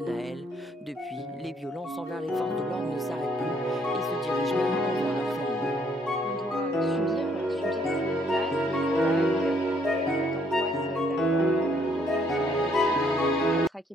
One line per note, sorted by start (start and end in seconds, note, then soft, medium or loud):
0.00 0.13 A#4 medium
0.07 0.35 F3 medium
0.07 0.35 F4 medium
0.51 0.80 F#4 soft
0.51 0.80 D#5 soft
0.95 1.24 F4 soft
0.95 1.24 F5 soft
0.95 1.04 F#5 soft
1.17 1.46 C#3 soft
1.17 1.46 G#4 soft
1.17 1.47 C#5 soft
1.62 1.91 G#4 soft
1.62 1.91 F5 soft
1.84 2.13 C#4 soft
1.84 1.93 C#6 soft
2.06 2.35 F4 medium
2.06 2.36 A#4 medium
2.28 6.60 B2 medium
2.28 2.58 F#3 medium
2.28 6.47 D#4 medium
2.28 2.49 F#4 medium
2.28 2.44 G#4 soft
2.28 6.47 G#4 medium
2.28 2.58 F#5 medium
2.50 2.80 G#3 medium
2.50 2.80 F#4 medium
2.50 2.67 G#4 soft
2.73 3.02 C#4 medium
2.73 2.89 G#4 soft
2.73 3.02 D#5 medium
2.96 3.24 G#4 medium
2.96 3.11 G#4 medium
3.17 3.33 G#4 medium
3.17 3.46 F#5 medium
3.40 3.69 C#3 medium
3.40 3.69 F#4 medium
3.40 3.56 G#4 medium
3.40 3.69 C#5 medium
3.40 3.48 G#5 medium
3.62 3.78 G#4 medium
3.62 3.91 B4 medium
3.84 4.13 G#4 medium
3.84 4.00 G#4 medium
3.84 4.13 F#5 medium
3.84 3.92 C#6 medium
4.06 4.22 G#4 medium
4.06 4.35 B4 medium
4.29 4.58 C#4 medium
4.29 4.44 G#4 medium
4.29 4.58 B4 medium
4.29 4.37 D#6 medium
4.51 4.80 F#3 medium
4.51 4.72 F#4 medium
4.51 4.66 G#4 medium
4.51 4.80 F#5 medium
4.73 5.02 G#3 medium
4.73 5.02 F#4 medium
4.73 4.88 G#4 medium
4.95 5.24 C#4 medium
4.95 5.11 G#4 medium
4.95 5.24 D#5 medium
5.18 5.33 G#4 medium
5.18 5.47 G#4 medium
5.40 5.55 G#4 medium
5.40 5.69 F#5 medium
5.62 5.91 C#3 medium
5.62 5.91 F#4 medium
5.62 5.78 G#4 medium
5.62 5.91 C#5 medium
5.62 5.70 G#5 medium
5.84 6.00 G#4 medium
5.84 6.13 B4 medium
6.06 6.35 G#4 medium
6.06 6.22 G#4 soft
6.06 6.35 F#5 medium
6.06 6.15 C#6 medium
6.29 6.44 G#4 soft
6.29 6.58 B4 medium
6.51 6.80 C#4 medium
6.51 6.80 B4 medium
6.51 6.59 D#6 medium
6.73 11.05 F#2 medium
6.73 7.02 E3 medium
6.73 10.91 E4 medium
6.73 6.94 E4 medium
6.73 10.91 A#4 medium
6.73 6.89 A#4 soft
6.73 7.02 E5 medium
6.95 7.24 F#3 medium
6.95 7.24 E4 medium
6.95 7.11 A#4 soft
7.17 7.47 C#4 medium
7.17 7.33 A#4 soft
7.17 7.47 D#5 medium
7.40 7.69 F#4 medium
7.40 7.55 A#4 medium
7.62 7.91 G#4 medium
7.62 7.78 A#4 medium
7.62 7.70 D#5 medium
7.62 7.91 E5 medium
7.84 8.13 C#3 medium
7.84 8.13 E4 medium
7.84 8.00 A#4 medium
7.84 8.13 C#5 medium
7.84 7.93 F#5 medium
8.06 8.35 G#4 medium
8.06 8.22 A#4 medium
8.28 8.57 F#4 loud
8.28 8.44 A#4 medium
8.28 8.58 E5 medium
8.28 8.37 A#5 loud
8.50 8.80 C#3 medium
8.50 8.80 G#4 medium
8.50 8.67 A#4 loud
8.73 9.02 C#4 medium
8.73 9.02 A#4 medium
8.73 8.89 A#4 medium
8.73 8.82 C#6 medium
8.95 9.24 E3 medium
8.95 9.16 E4 medium
8.95 9.11 A#4 loud
8.95 9.24 E5 medium
9.17 9.46 F#3 medium
9.17 9.46 E4 medium
9.17 9.33 A#4 medium
9.40 9.69 C#4 medium
9.40 9.56 A#4 medium
9.40 9.69 D#5 medium
9.62 9.91 F#4 medium
9.62 9.78 A#4 medium
9.84 10.13 G#4 medium
9.84 10.00 A#4 medium
9.84 9.93 D#5 loud
9.84 10.13 E5 medium
10.06 10.35 C#3 medium
10.06 10.35 E4 medium
10.06 10.22 A#4 medium
10.06 10.36 C#5 medium
10.06 10.15 F#5 medium
10.29 10.58 G#4 medium
10.29 10.44 A#4 medium
10.51 10.80 F#4 loud
10.51 10.67 A#4 medium
10.51 10.80 E5 medium
10.51 10.60 A#5 loud
10.73 11.02 C#3 medium
10.73 11.02 G#4 medium
10.73 10.89 A#4 soft
10.95 11.24 C#4 medium
10.95 11.24 A#4 medium
10.95 11.04 C#6 medium
11.17 13.67 E2 medium
11.17 11.46 E3 loud
11.17 13.67 D#4 medium
11.17 11.38 E4 loud
11.17 13.67 G#4 medium
11.17 11.33 G#4 soft
11.17 11.47 E5 loud
11.40 11.69 F#3 medium
11.40 11.69 E4 medium
11.40 11.56 G#4 soft
11.62 11.91 C#4 medium
11.62 11.78 G#4 medium
11.62 11.91 D#5 medium
11.84 12.13 F#4 medium
11.84 12.00 G#4 medium
12.07 12.35 G#4 medium
12.07 12.22 G#4 medium
12.07 12.15 D#5 medium
12.07 12.36 E5 medium
12.29 12.58 C#3 medium
12.29 12.58 E4 medium
12.29 12.45 G#4 medium
12.29 12.58 C#5 medium
12.29 12.37 F#5 medium
12.51 12.67 G#4 medium
12.51 12.80 G#4 medium
12.73 13.02 F#4 loud
12.73 12.89 G#4 medium
12.73 13.02 E5 medium
12.73 12.82 B5 loud
12.95 13.24 C#3 medium
12.95 13.24 G#4 medium
12.95 13.11 G#4 medium
13.18 13.47 C#4 medium
13.18 13.33 G#4 medium
13.18 13.47 B4 medium
13.18 13.26 C#6 medium
13.40 13.67 E3 loud
13.40 13.61 E4 medium
13.40 13.56 G#4 medium
13.40 13.67 E5 medium
13.62 13.67 F#3 medium
13.62 13.67 E4 medium
13.62 13.67 G#4 medium